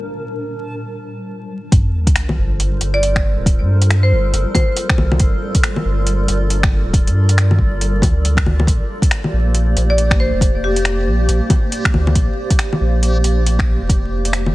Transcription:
Already playing: A#2 G3 D4 A#4 A5
1.72 G1 G3 F4 A4 A#4 C5, kick, closed hi-hat, sub drop
2.07 kick, closed hi-hat
2.16 finger snap, closed hi-hat
2.29 low bongo
2.38 G1
2.60 closed hi-hat
2.81 G1, closed hi-hat
2.94 D5
3.03 closed hi-hat
3.16 finger snap, kick
3.38 D1
3.46 kick, closed hi-hat
3.60 G2
3.82 closed hi-hat
3.91 finger snap, closed hi-hat
4.03 C5
4.12 G1
4.33 G1, closed hi-hat
4.55 C5, kick, closed hi-hat, low bongo
4.76 closed hi-hat
4.89 finger snap, kick
4.98 C2, low bongo
5.12 low bongo
5.19 G1 D5, kick, closed hi-hat
5.55 kick, closed hi-hat
5.64 finger snap, closed hi-hat
5.76 low bongo
5.85 G1
6.07 closed hi-hat
6.28 G1, closed hi-hat
6.50 closed hi-hat
6.63 finger snap, kick
6.85 D1
6.94 kick, closed hi-hat
7.07 G2, closed hi-hat
7.29 closed hi-hat
7.38 finger snap, closed hi-hat
7.51 low bongo
7.59 G1, kick
7.81 closed hi-hat
8.02 D2, kick, closed hi-hat, low bongo
8.25 closed hi-hat
8.37 finger snap, kick
8.46 D2, low bongo
8.60 low bongo
8.67 A#1 A#3 G4 C5, kick, closed hi-hat
9.02 kick, closed hi-hat
9.11 finger snap, closed hi-hat
9.24 low bongo
9.33 A#1
9.55 closed hi-hat
9.77 A#1, closed hi-hat
9.90 D5
9.98 closed hi-hat
10.11 finger snap, kick
10.20 C5
10.33 F1
10.41 kick, closed hi-hat
10.55 F1
10.64 G4
10.76 closed hi-hat
10.85 finger snap, closed hi-hat
11.07 A#1
11.28 A#1, closed hi-hat
11.50 kick, closed hi-hat, low bongo
11.72 closed hi-hat
11.85 finger snap, kick
11.94 D2, low bongo
12.07 low bongo
12.15 A#1, kick, closed hi-hat
12.50 kick, closed hi-hat
12.59 finger snap, closed hi-hat
12.73 low bongo
12.81 A#1
13.03 closed hi-hat
13.24 A#1, closed hi-hat
13.46 closed hi-hat
13.59 finger snap, kick
13.81 F1
13.89 kick, closed hi-hat
14.03 F1
14.25 closed hi-hat
14.33 finger snap, closed hi-hat
14.46 low bongo

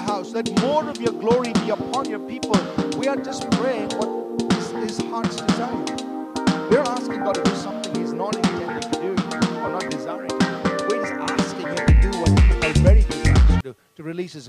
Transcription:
Already playing: A#3 G5
0.07 A#3 F4 G4 A4, closed hi-hat
0.45 A#3 F4 G4 A4, closed hi-hat
0.57 A#3 F4 G4 A4, snare, closed hi-hat
0.82 A#3 F4 G4 A4, muted clean electric guitar stroke
0.95 closed hi-hat
1.06 A#3 D#4 F4 G4 A#4 D#5, closed hi-hat
1.30 muted clean electric guitar stroke, snare
1.44 D#4 F4 G4 A#4, closed hi-hat
1.55 A#3 D#4 F4 G4, snare, closed hi-hat
1.80 C4 D#4 G4 C5 G5
1.93 C4 D#4 G4 C5, closed hi-hat
2.05 closed hi-hat
2.43 C4 D#4 A#4, closed hi-hat
2.54 C4 D#4 G4 A#4, snare, closed hi-hat
2.78 A#3 C4 D4 G4 A#4 C5, snare
2.92 closed hi-hat
3.03 closed hi-hat
3.16 C4 D4 G4 A#4
3.27 G5, muted clean electric guitar stroke
3.41 C4 D4 G4 A#4, closed hi-hat
3.52 C4 D4 G4 A#4 F5, snare, closed hi-hat
3.77 C4 D4 G4 A#4 C5, muted clean electric guitar stroke
3.89 A#3 F4 G4 A4, closed hi-hat
4.01 A#3 F4 G4 A4 G5, closed hi-hat
4.39 A#3 F4 G4 A4, closed hi-hat
4.50 A#3 F4 G4 A4, snare, closed hi-hat
4.75 A#3 F4 G4 A4, muted clean electric guitar stroke
4.89 closed hi-hat
4.99 A#3 D#4 F4 G4 D#5 G5, closed hi-hat
5.24 muted clean electric guitar stroke, snare
5.37 D#4 F4 G4 A#4, closed hi-hat
5.48 A#3 D#4 F4 G4, snare, closed hi-hat
5.62 A#4
5.73 C4 D#4 G4 C5
5.86 C4 D#4 G4 C5, closed hi-hat
5.98 closed hi-hat
6.35 C4 D#4 G4 A#4, closed hi-hat
6.47 C4 D#4 G4 A#4, snare, closed hi-hat
6.71 A#3 C4 D4 G4 A#4 G5, snare
6.85 closed hi-hat
6.97 closed hi-hat
7.09 C4 D4 G4 A#4
7.21 G5, muted clean electric guitar stroke
7.34 C4 D4 G4 A#4, closed hi-hat
7.45 C4 D4 G4 A#4 D5 F5, snare, closed hi-hat
7.69 D#5, muted clean electric guitar stroke
7.84 closed hi-hat
7.94 A#3 F4 G4 A4 G5, closed hi-hat
8.32 A#3 F4 G4 A4, closed hi-hat
8.44 A#3 F4 G4 A4, snare, closed hi-hat
8.68 A#3 F4 G4 A4, muted clean electric guitar stroke
8.82 closed hi-hat
8.92 A#3 D#4 F4 G4 A#4 F5, closed hi-hat
9.17 muted clean electric guitar stroke, snare
9.31 A#3 D#4 F4 G4, closed hi-hat
9.42 D#4 F4 G4 A#4, snare, closed hi-hat
9.56 A#4
9.66 C4 D#4 G4 C5 D#5
9.80 C4 D#4 G4 C5, closed hi-hat
9.91 closed hi-hat
10.29 D#4 G4 C5, closed hi-hat
10.40 C4 D#4 G4 A#4, snare, closed hi-hat
10.65 C4 D4 G4 A#4 C5 D5, snare
10.79 closed hi-hat
10.90 closed hi-hat
11.03 C4 D4 G4 A#4
11.14 muted clean electric guitar stroke
11.27 C4 D4 G4 A#4, closed hi-hat
11.39 D4 G4 A#4 D5 G5, snare, closed hi-hat
11.63 C4 D4 G4 A#4 D5, muted clean electric guitar stroke
11.77 A#3 F4 G4 A4, closed hi-hat
11.88 G1 A#3 F4 G4 A4 A5, kick, closed hi-hat, shaker
12.02 shaker
12.13 open hi-hat
12.26 G2, closed hi-hat, shaker
12.37 A#3 F4 G4 A4, muted clean electric guitar stroke, kick, snare, closed hi-hat, shaker
12.51 F4 G4 A4 A#4, shaker
12.62 A#3 F4 G4 A4, muted fingered electric bass stroke, open hi-hat
12.75 D2, closed hi-hat, shaker
12.86 D#4 G5, muted clean electric guitar stroke, kick, closed hi-hat, shaker
13.01 shaker
13.10 D#4 F4 G4 A#4, open hi-hat
13.25 F1 D#4 F4 G4 A#4, closed hi-hat, shaker
13.35 kick, snare, closed hi-hat, shaker
13.49 F2 D#4 F4 G4 A#4, shaker

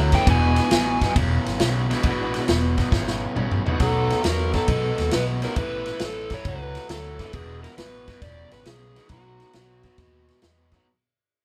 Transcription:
Already playing: D2 A2 F#3
0.12 A2 E3 G#3 B3 D4 E4 F#4 G5, kick, snare, ride
0.27 E1 E2 B2 G#5, kick, ride
0.56 snare, ride
0.71 A1 E2 B2, snare, ride
1.01 E2 B2, kick, snare, ride
1.15 E1 E2 C#3, kick, ride
1.46 G#1, snare, ride
1.59 B1 E2 C#3, snare, ride
1.89 E2 B2 G#3 B3 D4 E4 F#4, snare, ride
2.03 A1 E2 B2, kick, ride
2.34 snare, ride
2.47 E1 E2 B2, snare, ride
2.77 E2 B2, kick, snare, ride
2.91 G#1 E2 C#3, kick, snare
3.07 snare
3.35 A1 E2 C#3, mid tom
3.51 mid tom
3.66 E2 B2 A3 B3 C#4 D#4 F#4, floor tom
3.80 B1 B2 F#3 A4, kick, snare, ride
4.10 snare, ride
4.23 E2 B2 F#3 A#4, snare, ride
4.53 B2 F#3 A4, kick, snare, ride
4.68 B1 B2 G#3, kick, ride
4.98 D#2, snare, ride
5.11 B1 B2 G#3 B4, snare, ride
5.42 B2 F#3 A3 B3 C#4 E4 G4 A#4, snare, ride
5.56 A1 A2 E3 B4, kick, ride
5.86 snare, ride
6.00 A1 A2 E3, snare, ride
6.05 A4
6.30 A2 E3, kick, snare, ride
6.34 C#5
6.45 C#2 A2 F#3 B4, kick, ride
6.75 snare, ride
6.89 D2 A2 F#3 A4, snare, ride
7.19 A2 E3 G#3 B3 D4 E4 F#4, kick, snare, ride
7.33 E1 E2 B2 G#4, kick, ride
7.63 A#4, snare, ride
7.77 A1 E2 B2 B4, snare, ride
8.07 E2 B2, kick, snare, ride
8.22 E1 E2 C#3 D5, kick, snare, ride
8.51 G#1 B4, snare, ride
8.65 B1 E2 C#3 G#4, snare, ride
8.95 E2 B2 A3 B3 C#4 D#4 F#4, snare, ride
9.09 B1 B2 F#3 F#4, kick, snare, ride
9.40 snare, ride
9.53 B1 B2 F#3, snare, ride
9.83 B2 F#3, kick, snare, ride
9.98 D#2 B2 G#3, kick, snare, ride
10.28 snare, ride
10.42 E2 B2 G#3, snare, ride
10.71 B2 F#3 A3 B3 C#4 D#4 F#4, kick, snare, ride

